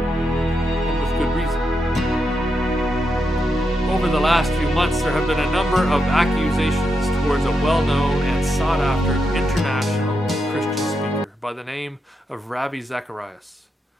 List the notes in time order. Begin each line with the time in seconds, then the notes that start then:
Already playing: E1 E3 G#3 B3 E4 G#4 B4
0.06 A#5
1.95 D#1 D#3 F#3 B3 D#4 F#4 B4
5.76 F#1 C#3 F#3 A#3 C#4 F#4 A#4
8.63 swell
9.57 G#2 D#3 G#3 B3 D#4 G#4 B4
9.82 open hi-hat
9.94 D#4 G#4 B4
10.28 G#2 G#3 B3 D#4 G#4 A#4 B4, open hi-hat
10.53 D#4 G#4 B4
10.77 D#4 G#4 C#5, open hi-hat
11.13 D#4 G#4 C#5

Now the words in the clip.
And with good reason. Over the last few months, there have been a number of accusations towards a well known and sought after international Christian speaker by the name of Ravi Zacharias,